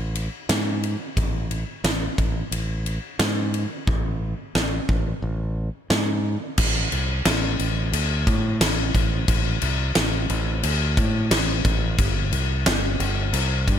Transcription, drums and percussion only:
0.15 ride
0.49 snare, ride
0.83 ride
1.17 kick, ride
1.51 ride
1.84 snare, ride
2.18 kick, ride
2.52 ride
2.86 ride
3.20 snare, ride
3.54 ride
3.87 kick
4.55 snare
4.89 kick
5.90 snare
6.58 kick, crash
6.92 crash
7.25 snare, crash
7.59 crash
7.93 crash
8.27 kick, crash
8.61 snare, crash
8.95 kick, crash
9.28 kick, crash
9.62 crash
9.95 snare, crash
10.30 crash
10.63 crash
10.97 kick, crash
11.31 snare, crash
11.65 kick, crash
11.98 kick, crash
12.32 crash
12.66 snare, crash
13.00 crash
13.34 crash
13.68 kick, crash

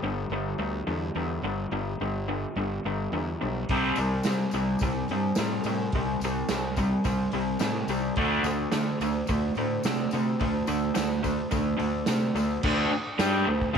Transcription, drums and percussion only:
3.69 kick, open hi-hat
3.96 open hi-hat, tambourine
4.23 snare, open hi-hat, tambourine
4.51 open hi-hat, tambourine
4.79 kick, open hi-hat, tambourine
5.08 open hi-hat, tambourine
5.35 snare, open hi-hat, tambourine
5.64 open hi-hat, tambourine
5.92 kick, open hi-hat
6.21 open hi-hat, tambourine
6.49 snare, open hi-hat, tambourine
6.77 kick, open hi-hat, tambourine
7.04 kick, open hi-hat, tambourine
7.32 open hi-hat, tambourine
7.59 snare, open hi-hat, tambourine
7.88 open hi-hat, tambourine
8.16 kick, open hi-hat
8.44 open hi-hat, tambourine
8.72 snare, open hi-hat, tambourine
9.01 open hi-hat, tambourine
9.27 kick, open hi-hat, tambourine
9.55 open hi-hat, tambourine
9.83 snare, open hi-hat, tambourine
10.11 open hi-hat, tambourine
10.39 kick, open hi-hat, tambourine
10.67 open hi-hat, tambourine
10.95 snare, open hi-hat, tambourine
11.24 kick, open hi-hat, tambourine
11.51 kick, open hi-hat, tambourine
11.79 open hi-hat, tambourine
12.06 snare, open hi-hat, tambourine
12.36 open hi-hat, tambourine
12.63 kick, crash
13.19 snare, tambourine, crash
13.61 kick

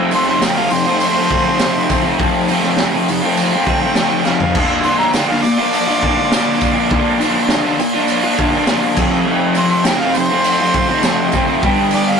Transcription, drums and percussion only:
0.11 open hi-hat, tambourine
0.26 snare
0.42 snare, open hi-hat, tambourine
0.70 open hi-hat, tambourine
1.00 open hi-hat, tambourine
1.30 kick, open hi-hat, tambourine
1.59 snare, open hi-hat, tambourine
1.90 kick, open hi-hat, tambourine
2.19 kick, open hi-hat
2.48 open hi-hat, tambourine
2.63 snare
2.77 snare, open hi-hat, tambourine
3.08 open hi-hat, tambourine
3.37 open hi-hat, tambourine
3.66 kick, open hi-hat, tambourine
3.95 snare, open hi-hat, tambourine
4.25 snare, tambourine
4.40 floor tom
4.55 kick, crash
4.83 open hi-hat, tambourine
4.99 snare
5.13 snare, open hi-hat, tambourine
5.44 open hi-hat, tambourine
5.73 open hi-hat, tambourine
6.02 kick, open hi-hat, tambourine
6.32 snare, open hi-hat, tambourine
6.61 kick, open hi-hat, tambourine
6.90 kick, open hi-hat
7.21 open hi-hat, tambourine
7.49 snare, open hi-hat, tambourine
7.80 open hi-hat, tambourine
8.08 open hi-hat, tambourine
8.38 kick, open hi-hat, tambourine
8.67 snare, open hi-hat, tambourine
8.96 kick, tambourine, crash
9.55 open hi-hat, tambourine
9.85 snare, open hi-hat, tambourine
10.14 open hi-hat, tambourine
10.44 open hi-hat, tambourine
10.73 kick, open hi-hat, tambourine
11.03 snare, open hi-hat, tambourine
11.32 kick, open hi-hat, tambourine
11.63 kick, open hi-hat
11.91 open hi-hat, tambourine

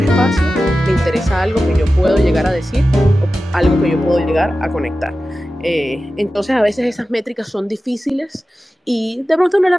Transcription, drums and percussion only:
0.07 kick, ride
0.37 kick, hi-hat pedal, ride
0.56 snare, ride
0.67 kick, ride
0.86 ride
0.96 snare, hi-hat pedal
1.15 snare
1.26 kick, crash
1.56 kick, snare, hi-hat pedal, ride
1.75 kick, ride
1.86 kick, ride
2.16 kick, hi-hat pedal, ride
2.34 snare, ride
2.46 kick, ride
2.74 kick, hi-hat pedal, ride
2.93 snare, ride
3.04 kick
3.34 kick, hi-hat pedal, ride
3.53 ride
3.63 kick, crash

